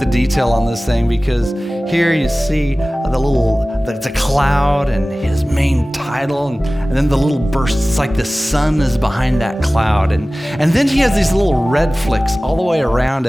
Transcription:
<<
  \new Staff \with { instrumentName = "Marimba" } { \time 4/4 \key d \minor \tempo 4 = 110 g''8 g''16 f''4 r4 r16 c''4 | e''16 d''8. e''16 g''8. e''16 e''8. cis''8 c''8~ | c''4 r2. | r1 |
r2. d''4 | g''16 e''8. g''16 a''8. g''16 g''8. e''8 d''8 | }
  \new Staff \with { instrumentName = "Tine electric piano" } { \time 4/4 \key d \minor << { r2. <e'' g''>16 <d'' f''>8 <a' c''>16~ | <a' c''>16 r2. r8. | r2 r8 a''8 f''16 e''8. | r1 |
r1 | r1 | } \\ { <g d' f' c''>4. r4 <g d' f' c''>4 r8 | <e e' g' d''>4 <e e' g' d''>4 <a e' g' cis''>4. r8 | <g g' c'' d''>4 <g g' c'' d''>8 <d d' f' e''>4. r4 | <e d' g' e''>4 <e d' g' e''>4 <a e' g' cis''>4. r8 |
<g g' c'' d''>4 <g g' c'' d''>8 <d d' f' e''>4. r4 | <e e' g' d''>4 <e e' g' d''>4 <a e' g' cis''>4. r8 | } >> }
  \new Staff \with { instrumentName = "Analog synth bass" } { \clef bass \time 4/4 \key d \minor g,,8. f,,8 r16 a,,8 g,,8. r4 r16 | e,,8. g,,8 r16 e,,8 a,,8. g,,16 r8 f,,8 | g,,8. f,,8 r16 d,8 d,8. r4 r16 | e,,8. g,,8 r16 e,,8 a,,8. g,,16 r8 f,,8 |
g,,8. f,,8 r16 d,8 d,8. r4 r16 | e,,8. g,,8 r16 e,,8 a,,8. g,,16 r8 f,,8 | }
>>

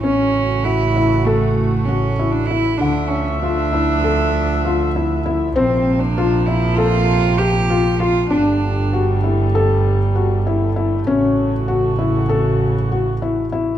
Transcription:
<<
  \new Staff \with { instrumentName = "Felt piano" } { \time 9/8 \key d \lydian \tempo 4. = 65 cis'4 fis'8 e'8 a'4 fis'8 e'8 e'8 | d4 f'8 e'8 a'4 f'8 e'8 e'8 | c'4 f'8 e'8 a'4 g'8 f'8 f'8 | d'4 fis'8 e'8 a'4 fis'8 e'8 e'8 |
cis'4 fis'8 e'8 a'4 fis'8 e'8 e'8 | }
  \new Staff \with { instrumentName = "Cello" } { \time 9/8 \key d \lydian cis'4 e'4 a4 cis'8. d'16 e'8 | d'8 cis'8 d'2. r8 | c'8. d'8. e'8 f'4 g'4 f'8 | d'4. r2. |
r1 r8 | }
  \new Staff \with { instrumentName = "String section" } { \clef bass \time 9/8 \key d \lydian << { <cis fis'>1~ <cis fis'>8 | <d e''>1~ <d e''>8 | <c f>1~ <c f>8 | <d g>1~ <d g>8 |
<cis fis'>1~ <cis fis'>8 | } \\ { a1~ a8 | f1~ f8 | bes1~ bes8 | a1~ a8~ |
a1~ a8 | } >> }
  \new Staff \with { instrumentName = "Double bass" } { \clef bass \time 9/8 \key d \lydian a,,1~ a,,8 | d,1~ d,8 | bes,,1~ bes,,8 | g,,1~ g,,8 |
a,,1~ a,,8 | }
>>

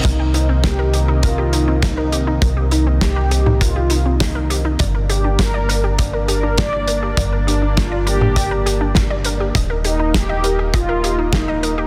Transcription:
<<
  \new Staff \with { instrumentName = "Synth arpeggio sound" } { \time 4/4 \key c \minor \tempo 4 = 101 bes'16 g'16 ees'16 c'16 bes16 bes'16 g'16 ees'16 bes'16 g'16 ees'16 c'16 bes16 bes'16 g'16 ees'16 | bes'16 g'16 ees'16 c'16 bes16 bes'16 g'16 ees'16 bes'16 g'16 ees'16 c'16 bes16 bes'16 g'16 ees'16 | d''16 bes'16 g'16 d'16 bes16 d''16 bes'16 g'16 d''16 bes'16 g'16 d'16 bes16 d''16 bes'16 g'16 | d''16 bes'16 g'16 d'16 bes16 d''16 bes'16 g'16 d''16 bes'16 g'16 d'16 bes16 d''16 bes'16 g'16 |
ees''16 bes'16 g'16 ees'16 bes16 ees''16 bes'16 g'16 ees''16 bes'16 g'16 ees'16 bes16 ees''16 bes'16 g'16 | }
  \new Staff \with { instrumentName = "Analog polysynth" } { \time 4/4 \key c \minor r8 ees'8 g'4 f'4 ees'8. r16 | r8 ees'8 g'4 r4 ees'8. r16 | r8 g'8 bes'4 r8 bes'8 d''4 | r8 d'8 f'8 g'4. r4 |
r8 ees'8 g'4 f'4 ees'8. r16 | }
  \new Staff \with { instrumentName = "Analog synth pad" } { \time 4/4 \key c \minor <c ees bes ees'>1~ | <c ees bes ees'>1 | <bes d'>1~ | <bes d'>1 |
<bes ees'>1 | }
  \new Staff \with { instrumentName = "Analog synth bass" } { \clef bass \time 4/4 \key c \minor c,1 | c,1 | g,,1 | g,,1 |
ees,,1 | }
  \new DrumStaff \with { instrumentName = "Drums" } \drummode { \time 4/4 <hh bd>8 hh8 <hh bd sn>8 hh8 <hh bd>8 hh8 <hh bd sn>8 hh8 | <hh bd>8 hh8 <hh bd sn>8 hh16 toml16 <hh bd>8 hh8 <hh bd sn>8 hh8 | <hh bd>8 hh8 <hh bd sn>8 hh8 <hh bd>8 hh8 <hh bd sn>8 hh8 | <hh bd>8 hh8 <hh bd sn>8 hh16 toml16 <hh bd>8 hh8 <hh bd sn>8 hh8 |
<hh bd>8 hh8 <hh bd sn>8 hh8 <hh bd>8 hh8 <hh bd sn>8 hh8 | }
>>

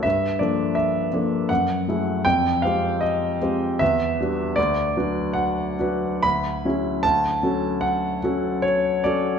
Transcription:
\new Staff \with { instrumentName = "Grand piano" } { \time 3/4 \key d \major \tempo 4 = 77 << { e''8 d''8 e''4 fis''4 | g''8 f''8 ees''4 e''4 | d''4 fis''4 b''4 | a''4 fis''4 cis''8 d''8 | } \\ { g,8 <f bes d' a'>4 <f bes d' a'>8 fis,8 <fis a e' gis'>8 | f,8 <aes c' f' g'>4 <aes c' f' g'>8 e,8 <g d' fis' b'>8 | d,8 <fis d' fis' b'>4 <fis d' fis' b'>8 d,8 <fis cis' e' gis'>8 | d,8 <fis cis' fis' a'>4 <fis cis' fis' a'>4 <fis cis' fis' a'>8 | } >> }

